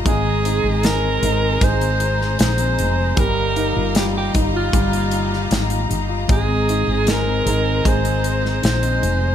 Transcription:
<<
  \new Staff \with { instrumentName = "String section" } { \time 4/4 \key aes \lydian \tempo 4 = 77 << { bes''1~ | bes''1~ | bes''1 | } \\ { <aes' c'' ees''>1 | <g' ees'' f''>1 | <aes' c'' ees''>1 | } >> }
  \new Staff \with { instrumentName = "Alto saxophone" } { \time 4/4 \key aes \lydian aes'4 bes'4 c''4 c''4 | bes'4 g'16 g'8 f'4.~ f'16 r8 | aes'4 bes'4 c''4 c''4 | }
  \new Staff \with { instrumentName = "Steel-string acoustic guitar" } { \time 4/4 \key aes \lydian aes16 c'16 ees'16 bes'16 ees'16 c'16 ees'16 bes'16 aes16 c'16 ees'16 bes'16 ees'16 c'16 ees'16 bes'16 | g16 bes16 ees'16 f'16 ees'16 bes16 ees'16 f'16 g16 bes16 ees'16 f'16 ees'16 bes16 ees'16 f'16 | aes16 c'16 ees'16 bes'16 ees'16 c'16 ees'16 bes'16 aes16 c'16 ees'16 bes'16 ees'16 c'16 ees'16 bes'16 | }
  \new Staff \with { instrumentName = "Grand piano" } { \clef bass \time 4/4 \key aes \lydian aes8 ees'8 aes8 ees'8 aes2 | g8 ees'8 g8 ees'8 g2 | aes8 ees'8 aes8 ees'8 aes2 | }
  \new Staff \with { instrumentName = "Fretless electric bass" } { \clef bass \time 4/4 \key aes \lydian aes,,8. aes,,8. aes,,8 aes,,4 bes,,8 f,,8 | g,,8. g,,8. g,,8 g,,4 aes,,8 g,,8 | aes,,8. aes,,8. aes,,8 aes,,4 bes,,8 f,,8 | }
  \new DrumStaff \with { instrumentName = "Drums" } \drummode { \time 4/4 <hh bd>8 hh8 <hh sn>8 hh8 <hh bd>16 hh16 hh16 sn16 <hh sn>16 hh16 hh8 | <hh bd>8 hh8 <hh sn>8 <hh bd>8 <hh bd>16 hh16 hh16 sn16 <hh sn>16 hh16 hh8 | <hh bd>8 hh8 <hh sn>8 hh8 <hh bd>16 hh16 hh16 sn16 <hh sn>16 hh16 hh8 | }
>>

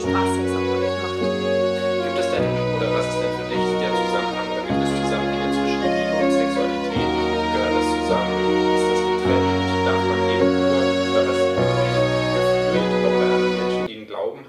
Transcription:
<<
  \new Staff \with { instrumentName = "Marimba" } { \time 6/8 \key ges \major \tempo 4. = 52 ges'16 ges''16 des''16 r16 ges'16 des''16 bes'16 bes'16 ges'16 ges''16 des''16 bes'16 | b'16 b''16 fis''16 r16 b'16 fis''16 dis''16 dis''16 b'16 b''16 fis''16 dis''16 | des'16 des''16 aes'16 r16 des'16 aes'16 f'16 f'16 des'16 des''16 aes'16 f'16 | ees'16 ees''16 bes'16 r16 ees'16 bes'16 r16 ges'16 ees'16 ees''16 bes'16 ges'16 |
ges'16 ges''16 des''16 r16 ges'16 des''16 bes'16 bes'16 ges'16 ges''16 des''16 bes'16 | b'16 b''16 fis''16 r16 b'16 fis''16 dis''16 dis''16 b'16 b''16 fis''16 dis''16 | }
  \new Staff \with { instrumentName = "Violin section" } { \time 6/8 \key ges \major bes'8 ces''8 des''8 des''4. | b'4. bes'4. | aes'4. ees''8 des''8 ces''8 | bes'4. bes'4. |
bes'4. des''4. | des''4. b'4. | }
  \new Staff \with { instrumentName = "Viola" } { \time 6/8 \key ges \major ges'4. aes'8 ges'8 f'8 | dis'4. fis'8 f'8 dis'8 | f'2. | ges'8 ees'8 f'8 ges'4.~ |
ges'4. ges'4. | f'8 dis'8 fis'8 aes'8 fis'8 fis'8 | }
  \new Staff \with { instrumentName = "Harmonium" } { \time 6/8 \key ges \major des''2. | dis''2. | des''2. | ees''2. |
des''2. | dis''2. | }
  \new Staff \with { instrumentName = "Harmonium" } { \time 6/8 \key ges \major des'2. | fis2. | <aes f'>2. | <ges bes>2.~ |
<ges bes>2. | <fis b>2. | }
  \new Staff \with { instrumentName = "Upright piano" } { \clef bass \time 6/8 \key ges \major ges,4. <ges bes ges'>4. | b,,4. <fis dis' fis'>4. | des,4. <f f' des''>4. | ees,4. <ges ees' bes'>4. |
ges,4. <ges des' bes'>4. | b,,4. <fis dis' b'>4. | }
>>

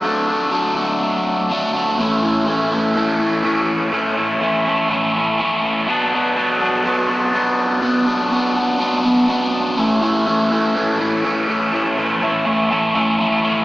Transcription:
\new Staff \with { instrumentName = "Overdriven electric guitar" } { \time 4/4 \key a \major \tempo 4 = 123 <d fis a d'>8 <fis a d'>8 <d fis a d'>8 <fis a d'>4. <d fis a d'>8 <fis a d'>8 | <a, e a cis' e'>8 <a cis' e'>8 <e a cis' e'>8 <a cis' e'>8 <a, e a cis' e'>8 <a cis' e'>8 <e a cis' e'>4 | <a, e a cis' e'>8 <a cis' e'>8 <e a cis' e'>8 <a cis' e'>8 <a, e a cis' e'>8 <a cis' e'>8 <e a cis' e'>4 | <b, fis b d'>8 <fis b d'>8 <b, fis b d'>8 <fis b d'>8 <b, fis b d'>8 <fis b d'>8 <b, fis b d'>4 |
<b, fis b d'>8 <fis b d'>8 <b, fis b d'>8 <fis b d'>8 <b, fis b d'>8 <fis b d'>8 <b, fis b d'>4 | <a, e a cis' e'>8 <a, e a cis' e'>8 <a, e a cis' e'>8 <a, e a cis' e'>8 <a, e a cis' e'>8 <a, e a cis' e'>8 <a, e a cis' e'>8 <a, e a cis' e'>8 | <a, e a cis' e'>8 <a, e a cis' e'>8 <a, e a cis' e'>8 <a, e a cis' e'>8 <a, e a cis' e'>8 <a, e a cis' e'>8 <a, e a cis' e'>8 <a, e a cis' e'>8 | }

